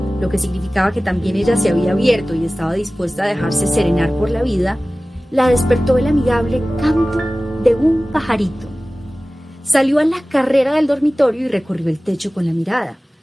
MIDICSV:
0, 0, Header, 1, 5, 480
1, 0, Start_track
1, 0, Key_signature, -1, "major"
1, 0, Tempo, 941915
1, 731, Time_signature, 4, 2, 24, 8
1, 1222, Tempo, 1015228
1, 2182, Tempo, 1104972
1, 5713, End_track
2, 0, Start_track
2, 0, Title_t, "Grand piano"
2, 0, Program_c, 0, 0
2, 0, Control_c, 0, 64, 127
2, 0, Note_on_c, 0, 50, 48
2, 0, Note_on_c, 0, 55, 44
2, 0, Note_on_c, 0, 57, 39
2, 0, Note_on_c, 0, 60, 36
2, 0, Note_on_c, 0, 65, 57
2, 0, Note_on_c, 0, 67, 44
2, 718, Note_off_c, 0, 50, 0
2, 726, Note_on_c, 0, 50, 47
2, 728, Note_off_c, 0, 55, 0
2, 733, Note_off_c, 0, 57, 0
2, 735, Note_off_c, 0, 60, 0
2, 736, Note_on_c, 0, 55, 39
2, 738, Note_off_c, 0, 65, 0
2, 739, Note_off_c, 0, 67, 0
2, 743, Note_on_c, 0, 57, 43
2, 754, Note_on_c, 0, 65, 49
2, 1675, Note_off_c, 0, 57, 0
2, 1682, Note_on_c, 0, 57, 38
2, 1692, Note_on_c, 0, 60, 33
2, 1701, Note_on_c, 0, 67, 41
2, 2621, Note_on_c, 0, 41, 53
2, 2627, Note_off_c, 0, 50, 0
2, 2634, Note_on_c, 0, 50, 51
2, 2641, Note_off_c, 0, 55, 0
2, 2648, Note_off_c, 0, 57, 0
2, 2648, Note_on_c, 0, 55, 51
2, 2653, Note_off_c, 0, 60, 0
2, 2657, Note_off_c, 0, 67, 0
2, 2658, Control_c, 0, 64, 0
2, 2662, Note_off_c, 0, 65, 0
2, 2662, Note_on_c, 0, 57, 47
2, 2676, Note_on_c, 0, 65, 59
2, 2745, Control_c, 0, 64, 127
2, 3133, Note_on_c, 0, 69, 39
2, 3166, Note_on_c, 0, 74, 39
2, 3203, Note_on_c, 0, 77, 38
2, 3240, Note_on_c, 0, 81, 36
2, 3285, Note_on_c, 0, 86, 34
2, 3331, Note_on_c, 0, 89, 30
2, 3383, Note_on_c, 0, 93, 29
2, 4241, Note_off_c, 0, 41, 0
2, 4254, Note_off_c, 0, 50, 0
2, 4268, Note_off_c, 0, 55, 0
2, 4282, Note_off_c, 0, 57, 0
2, 4296, Note_off_c, 0, 65, 0
2, 4735, Note_off_c, 0, 69, 0
2, 4768, Note_off_c, 0, 74, 0
2, 4805, Note_off_c, 0, 77, 0
2, 4842, Note_off_c, 0, 81, 0
2, 4887, Note_off_c, 0, 86, 0
2, 4933, Note_off_c, 0, 89, 0
2, 4985, Note_off_c, 0, 93, 0
2, 5668, Control_c, 0, 64, 0
2, 5713, End_track
3, 0, Start_track
3, 0, Title_t, "Trombone"
3, 0, Program_c, 1, 57
3, 0, Note_on_c, 1, 43, 74
3, 264, Note_off_c, 1, 43, 0
3, 611, Note_on_c, 1, 45, 74
3, 767, Note_on_c, 1, 50, 99
3, 774, Note_off_c, 1, 45, 0
3, 1238, Note_off_c, 1, 50, 0
3, 1558, Note_on_c, 1, 50, 103
3, 2490, Note_off_c, 1, 50, 0
3, 2670, Note_on_c, 1, 45, 81
3, 4272, Note_off_c, 1, 45, 0
3, 5713, End_track
4, 0, Start_track
4, 0, Title_t, "Upright bass"
4, 0, Program_c, 2, 32
4, 0, Note_on_c, 2, 36, 77
4, 395, Note_off_c, 2, 36, 0
4, 414, Note_on_c, 2, 41, 55
4, 561, Note_off_c, 2, 41, 0
4, 564, Note_on_c, 2, 40, 64
4, 716, Note_off_c, 2, 40, 0
4, 723, Note_on_c, 2, 33, 71
4, 1515, Note_off_c, 2, 33, 0
4, 1685, Note_on_c, 2, 36, 72
4, 2316, Note_off_c, 2, 36, 0
4, 2337, Note_on_c, 2, 41, 48
4, 2482, Note_off_c, 2, 41, 0
4, 2491, Note_on_c, 2, 40, 62
4, 2640, Note_off_c, 2, 40, 0
4, 2652, Note_on_c, 2, 29, 80
4, 4254, Note_off_c, 2, 29, 0
4, 5713, End_track
5, 0, Start_track
5, 0, Title_t, "Muted upright bass strokes"
5, 1539, Note_on_c, 9, 29, 33
5, 1586, Note_off_c, 9, 29, 0
5, 5713, End_track
0, 0, End_of_file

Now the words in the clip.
lo que significaba que también ella se había abierto y estaba dispuesta a dejarse serenar por la vida, la despertó el amigable canto de un pajarito. Salió a la carrera del dormitorio y recorrió el techo con la mirada.